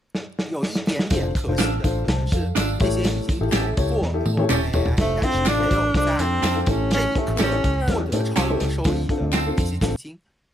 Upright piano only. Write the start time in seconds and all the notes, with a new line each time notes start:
1.11 D4 F4 A4 C5
1.48 D4 F4 A4 C5
1.83 D4 F4 A4 C5
2.09 C5 A5
2.32 A4 F5
2.57 F4 D5
2.80 A2 E4 G4 A4 C#5
3.41 E4 G4 A4 E5
3.77 E4 G4 A4 C#5
4.14 E4 G4 A4 E5
4.38 E4 G4 A4 C#5
4.74 E4 G4 A4 C#5
4.99 D4 F4 A4 C5
5.23 D4 F4 A4 C5
5.58 D4 F4 A4 C5
5.95 D4 F4 A4 C5
6.19 D4 F4 A4 C5
6.56 D4 F4 A4 C5
6.67 A2 C#4 E4 G4 A4
7.15 C#4 E4 G4 A4
7.51 C#4 E4 G4 A4
7.89 C#4 E4 G4 A4
8.13 C#4 E4 G4 A4
8.50 C#4 E4 G4 A4
8.86 D3 C4 D4 F4 A4
9.10 C4 D4 F4 A4
9.46 C4 D4 F4 A4
9.82 C4 D4 F4 A4